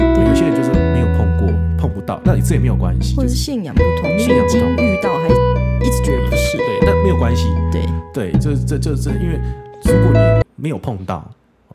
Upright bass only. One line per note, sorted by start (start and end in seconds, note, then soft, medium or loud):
0.00 0.35 B1 medium
0.74 1.88 E2 medium
2.26 3.40 B1 medium
3.77 4.92 E2 medium
5.29 6.44 B1 medium
6.82 7.96 E2 medium
8.34 9.49 B1 medium
9.85 10.42 A1 medium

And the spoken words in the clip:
有些人就是没有碰过，碰不到，那这也没有关系。或者信仰不同，信仰不同，遇到还一直觉得不是，对，那没有关系。对对，这这这这，因为如果你没有碰到，